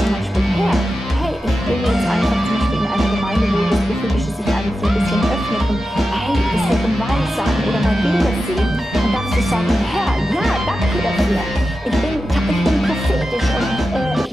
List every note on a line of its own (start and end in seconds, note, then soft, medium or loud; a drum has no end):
0.00 0.15 G2 medium
0.00 0.16 G3 medium
0.00 0.17 G4 loud
0.15 0.33 G1 medium
0.15 0.31 G2 medium
0.34 0.51 G1 loud
0.34 0.53 G2 loud
0.34 0.53 G3 loud
0.34 kick loud
0.34 crash medium
0.52 0.70 F2 loud
0.52 0.72 F3 medium
0.52 0.73 F4 loud
0.71 0.88 G1 loud
0.71 0.90 G2 medium
0.71 0.91 G3 loud
0.71 kick loud
0.71 snare loud
0.71 crash medium
0.89 1.08 C2 loud
0.89 1.09 C3 medium
0.89 1.10 C4 loud
1.10 kick loud
1.10 crash medium
1.47 1.82 C2 medium
1.47 1.85 C3 medium
1.47 1.85 C4 medium
1.47 kick loud
1.47 snare medium
1.66 floor tom loud
1.84 2.03 G1 medium
1.84 2.03 G2 loud
1.84 2.04 G3 loud
1.84 2.21 F5 loud
1.84 kick loud
1.84 crash loud
1.84 crash medium
2.04 2.22 F2 loud
2.04 2.22 F3 medium
2.04 2.23 F4 medium
2.22 2.40 G1 medium
2.22 2.42 G2 medium
2.22 2.42 G3 loud
2.22 2.41 D5 medium
2.22 kick loud
2.22 snare loud
2.22 crash medium
2.42 2.59 C2 loud
2.42 2.61 C3 medium
2.42 2.61 C4 medium
2.42 2.60 D5 loud
2.61 3.70 D5 loud
2.61 kick loud
2.61 crash medium
2.98 3.15 G2 medium
2.98 3.16 G3 medium
2.98 3.17 G4 medium
2.98 kick loud
2.98 snare loud
2.98 crash medium
3.16 3.34 G1 medium
3.16 3.31 G2 medium
3.35 3.52 G1 medium
3.35 3.53 G2 medium
3.35 3.54 G3 loud
3.35 kick loud
3.35 crash medium
3.53 3.71 F2 loud
3.53 3.72 F3 medium
3.53 3.73 F4 loud
3.71 3.90 G1 loud
3.71 3.90 G2 loud
3.71 3.91 G3 loud
3.71 kick loud
3.71 snare loud
3.71 crash medium
3.90 4.09 C2 loud
3.90 4.09 C3 medium
3.90 4.09 C4 loud
4.10 kick loud
4.10 crash medium
4.46 4.64 G2 loud
4.46 4.65 G3 medium
4.46 4.66 G4 medium
4.46 kick loud
4.46 snare loud
4.46 crash medium
4.65 4.83 G1 medium
4.65 4.82 G2 medium
4.84 5.02 G1 medium
4.84 5.03 G2 medium
4.84 5.04 G3 loud
4.84 5.21 F5 loud
4.84 kick loud
4.84 crash medium
5.03 5.21 F2 loud
5.03 5.22 F3 medium
5.03 5.23 F4 medium
5.21 5.39 G1 medium
5.21 5.40 G2 medium
5.21 5.40 G3 loud
5.21 5.41 D5 loud
5.21 kick loud
5.21 snare loud
5.21 crash medium
5.39 5.58 C2 medium
5.39 5.58 C3 medium
5.39 5.60 C4 loud
5.39 5.60 D5 loud
5.60 6.69 A#4 loud
5.60 kick loud
5.60 crash medium
5.95 6.14 G2 loud
5.95 6.14 G3 medium
5.95 6.15 G4 medium
5.95 kick loud
5.95 snare loud
5.95 crash medium
6.14 6.34 G1 medium
6.14 6.30 G2 medium
6.34 6.52 G1 medium
6.34 6.53 G2 medium
6.34 6.53 G3 loud
6.34 kick loud
6.34 crash medium
6.52 6.71 F2 loud
6.52 6.71 F3 medium
6.52 6.72 F4 medium
6.69 6.89 G1 medium
6.69 6.88 G2 medium
6.69 6.89 G3 loud
6.69 kick loud
6.69 snare loud
6.69 crash medium
6.88 7.08 C2 loud
6.88 7.08 C3 loud
6.88 7.08 C4 medium
7.09 7.25 A#4 medium
7.09 7.27 G5 loud
7.09 kick loud
7.09 crash medium
7.27 7.45 A#4 medium
7.27 7.46 G5 medium
7.44 7.81 C2 loud
7.44 7.82 C3 medium
7.44 7.83 C4 medium
7.44 7.63 G5 medium
7.44 7.63 A#5 medium
7.44 kick loud
7.44 snare loud
7.44 crash medium
7.64 7.82 G5 medium
7.64 7.85 A#5 medium
7.82 8.01 G1 loud
7.82 8.01 G2 medium
7.82 8.02 G3 medium
7.82 8.21 G5 loud
7.82 kick loud
7.82 crash medium
8.02 8.20 F2 loud
8.02 8.21 F3 medium
8.02 8.21 F4 medium
8.20 8.38 G1 medium
8.20 8.39 G2 medium
8.20 8.40 G3 loud
8.20 kick loud
8.20 snare loud
8.20 crash medium
8.38 8.57 C2 loud
8.38 8.57 C3 medium
8.38 8.58 C4 loud
8.57 8.79 G5 loud
8.57 kick loud
8.57 crash medium
8.79 8.98 A#5 loud
8.93 9.12 G2 medium
8.93 9.12 G3 medium
8.93 9.13 G4 loud
8.93 kick loud
8.93 snare loud
8.93 crash medium
8.98 9.16 C6 loud
9.12 9.31 G1 medium
9.12 9.28 G2 medium
9.16 9.32 D6 loud
9.31 9.49 G1 medium
9.31 9.50 G2 medium
9.31 9.51 G3 loud
9.31 9.51 D6 loud
9.31 kick loud
9.31 crash medium
9.49 9.68 F2 loud
9.49 9.69 F3 medium
9.49 9.69 F4 loud
9.68 9.86 G1 loud
9.68 9.87 G2 medium
9.68 9.87 G3 medium
9.68 kick loud
9.68 snare loud
9.68 crash medium
9.86 10.06 C2 loud
9.86 10.05 C3 medium
9.86 10.06 C4 loud
9.94 10.07 A#5 loud
10.07 10.18 C6 loud
10.07 kick loud
10.07 crash medium
10.18 10.31 A#5 loud
10.32 10.44 C6 loud
10.41 10.62 G2 loud
10.41 10.61 G3 medium
10.41 10.61 G4 loud
10.41 10.56 A#5 loud
10.41 kick medium
10.41 snare loud
10.41 crash medium
10.56 10.68 C6 loud
10.61 10.80 G1 medium
10.61 10.77 G2 medium
10.69 10.81 A#5 medium
10.79 10.99 G1 loud
10.79 10.98 G2 loud
10.79 10.99 G3 loud
10.79 kick loud
10.79 crash medium
10.84 10.92 C6 medium
10.92 12.01 A#5 loud
10.98 11.17 F2 loud
10.98 11.17 F3 medium
10.98 11.18 F4 medium
11.16 11.36 G1 medium
11.16 11.35 G2 medium
11.16 11.36 G3 loud
11.16 kick loud
11.16 snare loud
11.16 crash medium
11.36 11.54 C2 loud
11.36 11.55 C3 medium
11.36 11.55 C4 loud
11.56 kick loud
11.56 crash medium
11.92 12.10 G2 loud
11.92 12.11 G3 medium
11.92 12.12 G4 medium
11.92 kick loud
11.92 snare loud
11.92 crash medium
12.11 12.28 G1 medium
12.11 12.27 G2 medium
12.29 12.47 G1 loud
12.29 12.49 G2 loud
12.29 12.49 G3 loud
12.29 kick loud
12.29 crash medium
12.49 12.66 F2 loud
12.49 12.67 F3 medium
12.49 12.68 F4 medium
12.66 12.84 G1 loud
12.66 12.86 G2 loud
12.66 12.86 G3 loud
12.66 kick loud
12.66 snare loud
12.66 crash medium
12.85 13.03 C2 loud
12.85 13.04 C3 medium
12.85 13.05 C4 loud
12.85 13.22 A#5 loud
13.04 kick loud
13.04 crash medium
13.22 13.41 C6 loud
13.40 13.77 C2 loud
13.40 13.79 C3 medium
13.40 13.79 C4 medium
13.40 13.59 G5 loud
13.40 kick loud
13.40 snare medium
13.60 13.79 G5 loud
13.60 snare medium
13.78 14.12 G1 medium
13.78 13.95 G2 medium
13.78 13.95 D3 medium
13.78 13.95 G3 medium
13.78 kick loud
13.78 snare loud
13.78 floor tom medium
13.96 14.16 G5 loud
13.96 floor tom medium
14.15 14.26 G1 medium
14.15 14.26 D5 medium
14.15 snare loud
14.15 floor tom medium